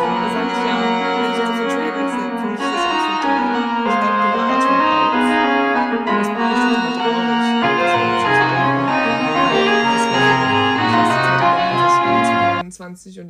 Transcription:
<<
  \new Staff \with { instrumentName = "Violin" } { \time 4/4 \key fis \major \tempo 4 = 95 fis''2.~ fis''8 r8 | ais''4 gis''8 fis''8 eis''16 dis''16 eis''16 fis''16 dis''4 | eis''4 gis''8 b''8 ais''4 fis''4 | eis''8 fis''8 gis''4 ais''2~ |
ais''4 fis''4 gis''4 eis''4 | }
  \new Staff \with { instrumentName = "Violin" } { \time 4/4 \key fis \major ais'2.~ ais'8 r8 | fis'4 ais'4 bis'2 | gis'4 dis'8 eis'8 fis'4 ais'4 | gis'16 bis'16 ais'8 gis'16 fis'16 eis'8 dis'8. eis'16 g'16 gis'16 ais'8 |
gis'16 ais'16 gis'8 fis'16 eis'16 dis'8 eis'16 fis'16 eis'8 eis'4 | }
  \new Staff \with { instrumentName = "Viola" } { \time 4/4 \key fis \major ais8 cis'16 b16 ais8 cis'16 b16 ais8 cis'16 dis'16 cis'16 b16 ais16 gis16 | cis'16 eis'16 dis'8 cis'16 b16 ais8 gis8. ais16 bis16 cis'16 dis'8 | b16 dis'16 cis'8 b16 ais16 gis8 ais16 b16 ais8 ais4 | eis'4 dis'8 cis'8 bis16 ais16 bis16 cis'16 ais4 |
bis4 dis'8 fis'8 eis'4 cis'4 | }
  \new Staff \with { instrumentName = "Cello" } { \clef bass \time 4/4 \key fis \major fis2.~ fis8 r8 | r1 | r1 | cis8 ais,8 bis,4 cis8 dis8 dis8 cis8 |
bis,8 gis,8 ais,8 bis,8 cis8 bis,8 ais,8 gis,8 | }
>>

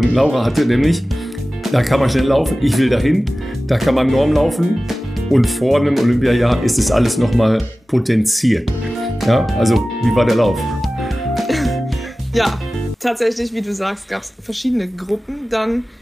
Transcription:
<<
  \new Staff \with { instrumentName = "Soft synth lead" } { \time 4/4 \key g \minor \tempo 4 = 111 r1 | r1 | r1 | r1 |
r8 f''8 g''4 bes''4. a''8 | g''8 f''2 r4. | }
  \new Staff \with { instrumentName = "Clean electric guitar" } { \time 4/4 \key g \minor <bes f' a'>16 r16 <bes f' bes'>16 <bes f' a'>16 r16 <bes f' a'>16 <bes f' bes'>16 r16 <bes f' a'>16 r8 <bes f' a'>16 r8 <bes f' a'>16 <bes f' a'>16 | <c' f' c''>16 r16 <c' f' c''>16 <c' f' bes'>16 r16 <c' f' bes'>16 <c' f' bes'>16 r8 <c' f' bes'>16 r4 <bes f' a'>16 <bes f' a'>16 | <bes f' a'>16 r16 <bes f' bes'>16 <bes f' a'>16 r16 <bes f' a'>16 <bes f' bes'>16 r16 <bes f' a'>16 r8 <bes f' a'>16 r8 <bes f' a'>16 <bes f' a'>16 | <c' g' c''>16 r16 <c' g' c''>16 <c' g' a'>16 r16 <c' g' a'>16 <c' g' a'>16 r2 r16 |
r16 <bes f' a'>16 <bes f' bes'>16 r8. <bes f' a'>16 <bes f' a'>16 r16 <bes f' a'>16 <bes f' a'>16 r8. <bes f' a'>16 r16 | r16 <c' f' c''>16 <c' f' c''>16 r8. <c' f' c''>16 r16 <c' f' bes'>16 r8 <c' f' bes'>16 r16 <c' f' c''>16 <bes f' a'>16 r16 | }
  \new Staff \with { instrumentName = "Tine electric piano" } { \time 4/4 \key g \minor << { r1 | r2. d'''4 | r1 | r1 |
r1 | r1 | } \\ { <bes d' f' a'>8. r16 <bes d' f' a'>8. r16 <bes d' f' a'>8. r16 <bes d' f' a'>8. r16 | <bes d' f' g'>8. r16 <bes d' f' g'>8. r16 <bes d' f' g'>8. r16 <bes d' f' g'>8 <bes d' f' a'>8~ | <bes d' f' a'>8. r16 <bes d' f' a'>8. r16 <bes d' f' a'>8. r16 <bes d' f' a'>8. r16 | <c' e' g' a'>8. r16 <c' e' g' a'>8. r2 r16 |
<bes d' f' aes' a'>4~ <bes d' f' aes' a'>16 r8 <bes d' f' c''>16 <d' f' g'>16 r16 <bes d' f' a'>16 <bes d' f' a'>16 <bes d' f' a'>8. r16 | r16 <bes d' f' g'>16 r16 <bes d' e' f' g'>4. r4 r16 <bes d' f' a'>8 | } >> }
  \new Staff \with { instrumentName = "Fingered electric bass" } { \clef bass \time 4/4 \key g \minor g,,8 r16 g,,16 r16 g,,16 g,8. r16 g,,8 r16 bes,,16 d,16 cis,16 | c,8 r16 c,16 r16 c,16 c8. r16 c,8 c,8 g,,8~ | g,,8 r16 g,,16 r16 g,,16 g,8. r16 g,8 r16 g,,16 b,,16 bes,,16 | a,,8 r16 a,,16 r16 a,,16 a,8 r2 |
g,,8 r16 g,,16 r16 g,,16 g,8. r16 g,,8 r16 bes,,16 d,16 cis,16 | c,8 r16 c,16 r16 c,16 c8. r16 c,8 c,8 g,,8 | }
  \new DrumStaff \with { instrumentName = "Drums" } \drummode { \time 4/4 <cymc bd>8 hh8 <hc hh sn>8 <hh bd>16 hh16 <hh bd>8 hh8 <hc hh sn>16 hh16 hho8 | <hh bd>8 <hh bd>8 <hc hh sn>8 <hh bd>16 hh16 <hh bd>8 hh8 <hc hh sn>16 hh16 hho8 | <hh bd>8 hh8 <hc hh sn>8 <hh bd>16 hh16 <hh bd>8 hh8 <hc hh sn>16 hh16 hho8 | <hh bd>8 <hh bd>8 <hc hh sn>8 <hh bd>8 <cymc bd>4 r4 |
<cymc bd>8 hh8 <hc hh sn>8 <hh bd>8 <hh bd>8 hh8 <hc hh sn>16 hh16 hho8 | <hh bd>8 <hh bd>8 <hc hh sn>8 <hh bd>8 <hh bd>8 hh8 <hc hh sn>8 hho8 | }
>>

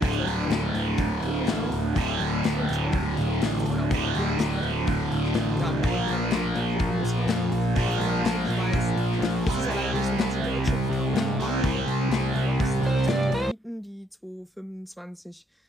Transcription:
<<
  \new Staff \with { instrumentName = "Electric slide guitar" } { \time 4/4 \key d \minor \tempo 4 = 124 r1 | r1 | r1 | r1 |
r1 | r1 | r2 r8 c''8 d''8 c''8 | }
  \new Staff \with { instrumentName = "Overdriven electric guitar" } { \clef bass \time 4/4 \key d \minor <d, a, d>1 | <d, a, d>1 | <d, a, d>1 | <bes, f bes>1 |
<bes, f bes>2.~ <bes, f bes>8 <c g c'>8~ | <c g c'>2.~ <c g c'>8 <c g c'>8~ | <c g c'>2.~ <c g c'>8 r8 | }
  \new Staff \with { instrumentName = "Picked electric bass" } { \clef bass \time 4/4 \key d \minor d,,8 d,,8 d,,8 d,,8 d,,8 d,,8 a,,8 d,,8 | d,,8 d,,8 d,,8 d,,8 d,,8 d,,8 a,,8 d,,8 | d,,8 d,,8 d,,8 d,,8 d,,8 d,,8 a,,8 c,8 | bes,,8 bes,,8 bes,,8 bes,,8 bes,,8 bes,,8 f,8 bes,,8 |
bes,,8 bes,,8 bes,,8 bes,,8 bes,,8 bes,,8 bes,,8 c,8 | c,8 c,8 c,8 c,8 c,8 c,8 g,8 c,8 | c,8 c,8 c,8 c,8 c,8 c,8 g,8 c,8 | }
  \new DrumStaff \with { instrumentName = "Drums" } \drummode { \time 4/4 <hho bd>8 hho8 <hho sn>8 hho8 <hho bd>8 hho8 <hho sn>8 hho8 | <hho bd>8 hho8 <hho sn>8 hho8 <hho bd>8 hho8 <hho sn>8 hho8 | <hho bd>8 hho8 <hho sn>8 hho8 <hho bd>8 hho16 sn16 <hho sn>8 hho8 | <hho bd>8 hho8 <hho sn>8 hho8 <hho bd>8 hho8 <hho sn>8 hho8 |
<hho bd>8 hho8 <hho sn>8 hho8 <hho bd>8 hho16 sn16 <hho sn>8 <hho bd>8 | hho8 hho8 <hho sn>8 hho8 <hho bd>8 hho8 <hho sn>8 hho8 | <hho bd>8 hho8 <hho sn>8 hho8 <hho bd>8 hho16 sn16 <hho sn>8 hho8 | }
>>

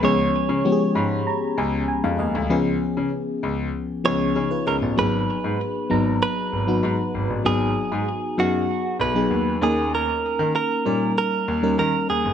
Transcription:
<<
  \new Staff \with { instrumentName = "Clean electric guitar" } { \time 4/4 \key gis \minor \tempo 4 = 97 cis''2. r4 | r2 r8 cis''4 ais'8 | b'2 b'2 | gis'4. fis'4 b'4 gis'8 |
ais'4 ais'4 ais'4 ais'8 gis'8 | }
  \new Staff \with { instrumentName = "FM electric piano" } { \time 4/4 \key gis \minor << { r4. b''8 ais''8 gis''8 gis''16 eis''16 dis''8 | r2. <dis' gis'>16 <eis' b'>16 <gis' cis''>16 <b eis'>16~ | <b eis'>16 r2. r8. | r1 |
r1 | } \\ { <eis gis b cis' gis'>8. r16 <eis gis b cis' g' gis'>4~ <eis gis b cis' g' gis'>16 r4. r16 | <eis b cis' gis'>4~ <eis b cis' gis'>16 r4 r16 <eis b cis' gis'>4 r8 | <fis ais b dis' gis'>4 r8 <fis b dis' ais''>8. r8 <fis b dis' fis'>8. r8 | <fis b dis' gis'>4 r8 <fis b dis' gis'>8. r8 <fis b dis' gis'>8. <ais cis' dis' ais'>8~ |
<ais cis' dis' ais'>4 r8 <g cis' dis' ais'>8. r8 <g cis' dis' ais'>8. r8 | } >> }
  \new Staff \with { instrumentName = "Grand piano" } { \clef bass \time 4/4 \key gis \minor cis,8 r16 cis16 r8 gis,8 r8 cis,8 r16 eis,16 dis,16 d,16 | cis,8 r16 cis16 r8 cis,8 r8 cis,8 cis16 r16 cis,16 a,,16 | gis,,8 r16 gis,16 r8 gis,,8 r8 gis,,8 gis,16 r16 gis,,16 a,,16 | gis,,8 r16 gis,16 r8 fis,8 r8 b,,8 dis,8 dis,8~ |
dis,8 r16 dis16 r8 ais,8 r8 dis,8 dis16 r16 dis,16 g,,16 | }
>>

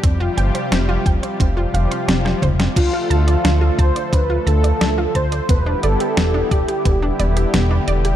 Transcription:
<<
  \new Staff \with { instrumentName = "Supersaw synth" } { \time 4/4 \key d \dorian \tempo 4 = 88 r1 | f'4. c''8 b'8 a'4 c''8 | b'8 a'4 g'4 r4. | }
  \new Staff \with { instrumentName = "Synth arpeggio sound" } { \time 4/4 \key d \dorian c'16 f'16 g''16 c''16 c'16 f'16 g''16 c''16 c'16 f'16 f''16 c'''16 c'16 g'16 c''16 c'16 | d'16 f'16 a''16 d''16 d'16 f'16 a''16 d''16 d'16 f'16 a''16 d''16 d'16 f'16 a''16 d''16 | b16 d'16 d''16 g'16 b16 d'16 d''16 g'16 b16 d'16 d''16 g'16 b16 d'16 d''16 g'16 | }
  \new Staff \with { instrumentName = "Analog synth pad" } { \time 4/4 \key d \dorian << { <c g g'>1 | <d a a'>1 | <d b g'>1 | } \\ { <f f'>1~ | <f f'>1 | <g e'>1 | } >> }
  \new Staff \with { instrumentName = "Analog synth bass" } { \clef bass \time 4/4 \key d \dorian f,,8 g,,8 f,,8 f,,8 f,,8 f,,8 f,,8 f,,8 | d,8 d,8 d,8 d,8 d,8 d,8 d,8 d,8 | e,,8 g,,8 e,,8 e,,8 e,,8 e,,8 e,,8 e,,8 | }
  \new DrumStaff \with { instrumentName = "Drums" } \drummode { \time 4/4 <hh bd>8 hh16 hh16 <hh sn>8 <hh bd>16 hh16 <hh bd>8 hh16 hh16 <hh sn>16 sn16 <hh bd toml>16 <hh sn>16 | <cymc hh bd>8 hh16 hh16 <hh sn>8 <hh bd>16 hh16 <hh bd>8 hh16 hh16 <hh sn>8 <hh bd>16 hh16 | <hh bd>8 hh16 hh16 <hh sn>8 <hh bd>16 hh16 <hh bd>8 hh16 hh16 <hh sn>8 hh16 hh16 | }
>>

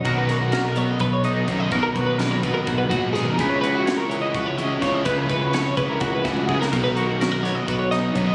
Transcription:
<<
  \new Staff \with { instrumentName = "Clean electric guitar" } { \time 7/8 \key b \major \tempo 4 = 126 fis'16 b'16 ais'16 fis'8 ais'16 cis''16 dis''16 b'16 cis''16 dis''8 cis''16 dis''16 | b'16 ais'16 b'16 b'8 cis''16 b'16 ais'16 fis'16 b'16 fis'8 gis'16 ais'16 | gis'16 cis''16 b'16 fis'8 ais'16 cis''16 dis''16 b'16 cis''16 dis''8 cis''16 dis''16 | b'16 ais'16 b'16 b'8 cis''16 b'16 ais'16 fis'16 b'16 fis'8 gis'16 ais'16 |
fis'16 b'16 ais'16 fis'8 ais'16 cis''16 dis''16 b'16 cis''16 dis''8 cis''16 dis''16 | }
  \new Staff \with { instrumentName = "Clean electric guitar" } { \time 7/8 \key b \major << { ais'8 fis'8 ais'4 fis'8 dis'4 | ais'8 fis'8 ais'2~ ais'8 | b'8 fis'8 cis''4 fis'4. | b'8 fis'8 cis''4 fis'4. |
ais'8 fis'8 ais'4 fis'8 dis'4 | } \\ { b,4. b4. fis,8 | b,4. b8 gis,8 ais,8 b,8 | cis4. e4. cis8 | cis4. e4. cis8 |
b,4. b4. fis,8 | } >> }
  \new Staff \with { instrumentName = "Overdriven electric guitar" } { \time 7/8 \key b \major <b, dis fis b dis'>4 <dis fis b dis'>8 <fis b dis'>4 <fis b dis'>8 <b, dis fis b dis'>8 | <b, dis fis b dis'>4 <dis fis b dis'>8 <fis b dis'>4 <fis b dis'>8 <b, dis fis b dis'>8 | <cis gis cis' e'>4 <cis gis cis' e'>8 <gis cis' e'>4 <gis cis' e'>8 <cis gis cis' e'>8 | <cis gis cis' e'>4 <cis gis cis' e'>8 <gis cis' e'>4 <gis cis' e'>8 <cis gis cis' e'>8 |
<b, dis fis b dis'>4 <dis fis b dis'>8 <fis b dis'>4 <fis b dis'>8 <b, dis fis b dis'>8 | }
  \new Staff \with { instrumentName = "Fingered electric bass" } { \clef bass \time 7/8 \key b \major b,,2 b,,4 b,,8 | b,,8 b,,4 b,16 r16 b,,8 gis,4 | cis,2 cis,4 cis,8 | cis,8 cis,4 cis16 r16 cis,8 cis,4 |
b,,2 b,,4 b,,8 | }
  \new DrumStaff \with { instrumentName = "Drums" } \drummode { \time 7/8 <hh bd>8 <hh sn>8 <hh sn>8 hh8 <hh bd>8 hh8 <hh bd>8 | <hh bd>8 <hh bd>8 <hh sn>8 <hh bd>8 <hh bd>8 <hh bd>8 <hh sn>8 | <hh bd>8 hh8 <hh sn>8 hh8 <hh bd>8 hh8 <hh bd sn>8 | <hh bd>8 <hh bd>8 <hh sn>8 <hh bd>8 <hh bd>8 <hh bd sn>16 tommh16 bd16 sn16 |
<cymc hh bd>8 hh8 <hh sn>8 <hh sn>8 <hh bd>8 <hh sn>8 <hh bd>8 | }
>>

